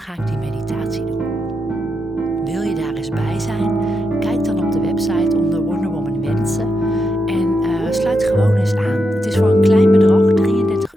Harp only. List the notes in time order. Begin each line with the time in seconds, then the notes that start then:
0.18 A1
0.69 A3 E4
1.20 C4 E4
1.69 A3 E4
2.17 C4 E4
2.65 A3 E4
3.12 A1
3.59 G#3 E4
4.11 D4 E4
4.61 G#3 E4
5.14 D4 E4
5.71 G#3 E4
6.26 A1
6.81 A3 E4
7.34 C4 E4
7.85 A3 E4
8.34 G#2
8.84 B3 E4
9.34 G2
9.84 A3 E4
10.36 C#4 E4